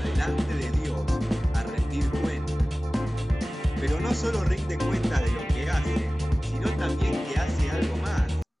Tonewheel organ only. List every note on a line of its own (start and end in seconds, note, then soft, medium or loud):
0.00 7.32 D3 medium
0.00 7.32 C4 medium
0.00 7.32 F4 medium
0.00 7.32 A4 medium
7.36 8.42 D#3 medium
7.36 8.42 C#4 medium
7.36 8.42 F#4 medium
7.36 8.42 A#4 medium